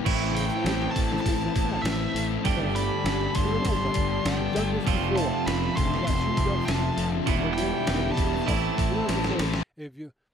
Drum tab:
CC |x---------------|----------------|----------------|----------------|
HH |--o-o-o-o-o-o-o-|o-o-o-o-o-o-o-o-|o-o-o-o-o-o-o-o-|o-o-o-o-o-o-o-o-|
SD |----oo-o----o---|----oo------o---|----oo-o----o---|----o--o----oooo|
BD |o-----o-o-o-----|o-----o-o-o-----|o-----o-o-o-----|o-----o-o-o-----|